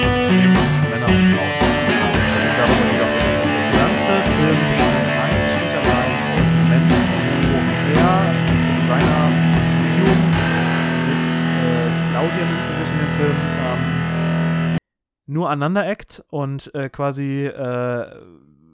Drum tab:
CC |----------------|x---------------|----------------|----------------|
HH |o---o---o---o---|----o---o---o---|o---o---o---o---|o---o---o---o---|
SD |----o-------o-o-|----o-------o---|----o-------o---|----o-------o---|
FT |---------------o|----------------|----------------|----------------|
BD |o---o---o---o---|o---o---o---o---|o---o---o---o---|o---o---o---o---|

CC |--------------x-|----------------|----------------|
HH |o---o---o---o---|----------------|----------------|
SD |----o-------o---|----------------|----------------|
FT |----------------|----------------|----------------|
BD |o---o---o---o-o-|----------------|----------------|